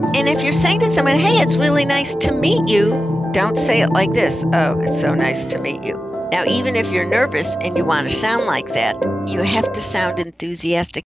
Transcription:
<<
  \new Staff \with { instrumentName = "Upright piano" } { \time 4/4 \key c \lydian \tempo 4 = 94 << { a''8 r2. r8 | r1 | e''4 r2. | r1 | } \\ { r16 a'16 <c'' g''>16 e16 g''16 a'16 <c'' g''>16 e16 a''16 a'16 <c'' g''>16 e16 g''16 a'16 <c'' g''>16 e16 | a''16 a'16 <c'' g''>16 e16 g''16 a'16 <c'' g''>16 e16 a''16 a'16 <c'' g''>16 e16 g''16 a'16 <c'' g''>16 e16 | r8 c''8 g'8 e''8 c''8 g'8 c''8 e''8 | c''8 g'8 c''8 e''8 c''8 g'8 c''8 e''8 | } >> }
  \new Staff \with { instrumentName = "Upright piano" } { \clef bass \time 4/4 \key c \lydian e,4. d'16 r16 e,16 e8 r8. d'16 r16 | e,16 e8 r8. d'16 r16 e,16 e8 r8. d'16 r16 | c,2 g,8 r4. | c,2 g,8 r4. | }
>>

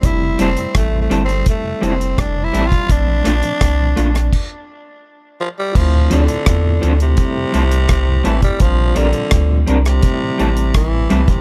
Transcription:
<<
  \new Staff \with { instrumentName = "Clean electric guitar" } { \time 4/4 \key f \major \tempo 4 = 84 r8 <g c' e' a'>8 r8 <g c' e' a'>8 r8 <g c' e' a'>8 r8 <g c' e' a'>8 | r8 <a d' f' a'>8 r8 <a d' f' a'>8 r2 | r8 <f c' d' a'>8 r8 <f c' d' a'>8 r8 <g c' e' a'>8 r8 <g c' e' a'>8 | r8 <g c' d' bes'>8 r8 <g c' d' bes'>8 r8 <g c' e' a'>8 r8 <g c' e' a'>8 | }
  \new Staff \with { instrumentName = "Tine electric piano" } { \time 4/4 \key f \major <g a c' d' e'>1 | <f a c' d'>2 r2 | <a c' e' f'>2 <g a c' e'>2 | <g c' d' f'>2 <g a c' ees' e'>2 | }
  \new Staff \with { instrumentName = "Tenor saxophone" } { \clef bass \time 4/4 \key f \major e'8 c'8 \tuplet 3/2 { a8 a8 c'8 } a8 c'8 \tuplet 3/2 { d'8 e'8 f'8 } | d'2~ d'8 r4 f16 g16 | f8 d4~ d16 c4.~ c16 e16 g16 | f8 d8. r8 c4~ c16 e8. c16 | }
  \new Staff \with { instrumentName = "Tonewheel organ" } { \clef bass \time 4/4 \key f \major << { r8 <g a e'>8 r8 <g a e'>8 r8 <g a e'>8 r8 <g a e'>8 | r8 <a bes d'>8 r8 <a bes d'>8 r2 | r8 <f c' d'>8 r8 <f c' d'>8 r8 <g a e'>8 r8 <g a e'>8 | r8 <g c' d'>8 r8 <g c' d'>8 r8 <g a c'>8 r8 <g a c'>8 | } \\ { r16 <f, c>16 r16 <f, c>16 r16 <f, c>16 r8. <f, c>16 r8. <f, c>16 r16 <f, c>16 | r16 <bes, f>16 r16 <bes, f>16 r16 <bes, f>16 r2 r8 | r16 <d, a,>16 r16 <d, a,>16 r16 <d, a,>16 r8. <f, c>16 r8. <f, c>16 r16 <f, c>16 | r16 <bes, f>16 r16 <bes, f>16 r16 <bes, f>16 r8. <a, e>16 r8. <a, e>16 r16 <a, e>16 | } >> }
  \new Staff \with { instrumentName = "Sub bass" } { \clef bass \time 4/4 \key f \major f,,8 f,,16 r16 a,,8 g,,8 r8 f,,8 f,,8 a,,16 r16 | bes,,8 bes,,16 r16 c,8 bes,,8 r2 | d,8 d,16 r16 e,8 d,8 r8 c,8 c,8 a,,16 r16 | bes,,8 bes,,16 r16 d,8 c,8 r8 a,,8 a,,8 c,16 r16 | }
  \new DrumStaff \with { instrumentName = "Drums" } \drummode { \time 4/4 <hh bd>8 hh16 hh16 <hh bd ss>8 hh16 hh16 <hh bd>8 hh16 hh16 <hh bd ss>8 hh16 <hh bd>16 | <hh bd>8 <hh ss>16 hh16 <hh bd ss>8 hh16 <hh ss>16 <cymc bd>4 r4 | <cymc bd>8 hh16 hh16 <hh bd ss>8 hh16 hh16 <hh bd>8 hh16 hh16 <hh bd ss>8 hh16 <hh bd>16 | <hh bd>8 hh16 hh16 <hh bd ss>8 hh16 <hh ss>16 <hh bd>8 hh16 hh16 <hh bd ss>8 hh16 <hh bd>16 | }
>>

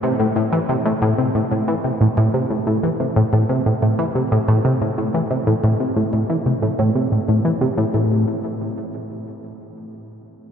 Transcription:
\new Staff \with { instrumentName = "Synth arpeggio sound" } { \clef bass \time 4/4 \key a \minor \tempo 4 = 91 c16 a,16 a,16 e16 c16 a,16 a,16 c16 a,16 a,16 e16 c16 a,16 a,16 c16 a,16 | a,16 e16 c16 a,16 a,16 c16 a,16 a,16 e16 c16 a,16 a,16 c16 a,16 a,16 e16 | c16 a,16 a,16 c16 a,16 a,16 e16 c16 a,16 a,16 c16 a,16 a,16 e16 c16 a,16 | a,8 r2. r8 | }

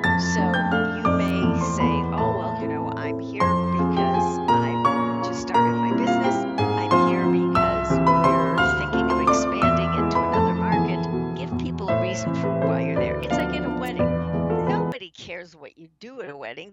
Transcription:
\new Staff \with { instrumentName = "Grand piano" } { \time 3/4 \key a \minor \tempo 4 = 172 << { <a'' a'''>4. <g'' g'''>8 <f'' f'''>4 | <d'' d'''>4. <c'' c'''>8 <b' b''>4 | <a' a''>2 r4 | \key f \minor <c'' c'''>4. <g' g''>8 <aes' aes''>4 |
<bes' bes''>4 <des'' des'''>4. r8 | <bes' bes''>4. <f' f''>8 <g' g''>4 | <aes' aes''>4 <c'' c'''>4. r8 | \key a \minor <e'' e'''>4. <b' b''>8 <c'' c'''>4 |
<f'' f'''>4. <c'' c'''>8 <d'' d'''>4 | <e'' e'''>4. <b' b''>8 <a' a''>4 | <gis' gis''>2 r4 | <c'' e''>4. <g' b'>8 <a' c''>4 |
<b' d''>4 <d'' f''>4. r8 | <b' d''>4. <f' a'>8 <gis' b'>4 | } \\ { f,4 <a d' a'>4 <a d' a'>4 | <f, c' ees' a'>4 <e, a e' a'>4 <e, b e' gis'>4 | a,4 <c' e' a'>4 <c' e' a'>4 | f,4 <c' f' aes'>4 <c' f'>4 |
bes,4 <bes des' f'>4 <bes des' f'>4 | bes,4 <g c' e'>4 <g c' e'>4 | aes,4 <f c' f'>4 <f c' f'>4 | c,4 <e c' g'>4 <e c' g'>4 |
d,4 <a c' f'>4 <a c' f'>4 | e,4 <gis b e'>4 <f, a c'>4 | <e b e'>4 b,4 e,4 | a,4 <e c' e'>4 <e c' e'>4 |
d,4 <f b d'>4 <f b d'>4 | e,4 <e gis b>4 <e gis b>4 | } >> }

